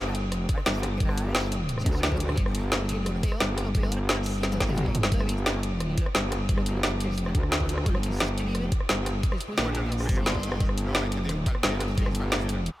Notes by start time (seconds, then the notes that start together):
Already playing: G1
0.15 closed hi-hat
0.23 F#1
0.32 cross-stick, closed hi-hat
0.49 kick, closed hi-hat
0.58 cross-stick
0.66 G1, snare, closed hi-hat
0.83 cross-stick, closed hi-hat
1.00 G1, kick, closed hi-hat
1.09 cross-stick
1.18 closed hi-hat
1.35 snare, closed hi-hat
1.52 closed hi-hat
1.69 closed hi-hat
1.78 cross-stick
1.86 D2, kick, closed hi-hat
1.95 cross-stick
2.03 snare, closed hi-hat
2.12 kick
2.20 closed hi-hat
2.29 cross-stick
2.37 G1, kick, closed hi-hat
2.46 cross-stick
2.55 closed hi-hat
2.72 snare, closed hi-hat
2.89 closed hi-hat
2.98 F#1
3.06 cross-stick, closed hi-hat
3.23 kick, closed hi-hat
3.32 cross-stick
3.40 G1, snare, closed hi-hat
3.58 cross-stick, closed hi-hat
3.75 G1, kick, closed hi-hat
3.83 cross-stick
3.92 closed hi-hat
4.09 snare, closed hi-hat
4.26 closed hi-hat
4.43 snare, closed hi-hat
4.52 high tom
4.60 kick, snare, closed hi-hat
4.69 mid tom
4.78 closed hi-hat, mid tom
4.86 kick
4.95 closed hi-hat, mid tom
5.03 snare
5.12 G1, kick, closed hi-hat
5.20 cross-stick
5.29 closed hi-hat
5.46 snare, closed hi-hat
5.63 closed hi-hat
5.80 cross-stick, closed hi-hat
5.98 kick, closed hi-hat
6.06 cross-stick
6.15 G1, snare, closed hi-hat
6.32 cross-stick, closed hi-hat
6.49 G1, kick, closed hi-hat
6.58 cross-stick
6.66 closed hi-hat
6.83 snare, closed hi-hat
7.00 closed hi-hat
7.09 F#1
7.18 closed hi-hat
7.26 cross-stick
7.35 D2, kick, closed hi-hat
7.43 cross-stick
7.52 snare, closed hi-hat
7.60 kick
7.69 closed hi-hat
7.78 cross-stick
7.86 G1, kick, closed hi-hat
7.95 cross-stick
8.03 closed hi-hat
8.20 snare, closed hi-hat
8.38 closed hi-hat
8.46 F#1
8.55 cross-stick, closed hi-hat
8.72 kick, closed hi-hat
8.80 cross-stick
8.89 G1, snare, closed hi-hat
9.06 cross-stick, closed hi-hat
9.23 kick, closed hi-hat
9.32 cross-stick
9.41 closed hi-hat
9.58 A#1, snare, closed hi-hat
9.75 closed hi-hat
9.92 closed hi-hat
10.00 cross-stick
10.09 G1, kick, closed hi-hat
10.18 cross-stick
10.26 snare, closed hi-hat
10.35 kick
10.43 closed hi-hat
10.52 cross-stick
10.60 G1, kick, closed hi-hat
10.69 cross-stick
10.78 closed hi-hat
10.95 snare, closed hi-hat
11.12 closed hi-hat
11.29 cross-stick, closed hi-hat
11.46 kick, closed hi-hat
11.55 cross-stick
11.63 G1, snare, closed hi-hat
11.80 cross-stick, closed hi-hat
11.98 G1, kick, closed hi-hat
12.06 cross-stick
12.15 closed hi-hat
12.32 snare, closed hi-hat
12.49 closed hi-hat
12.66 closed hi-hat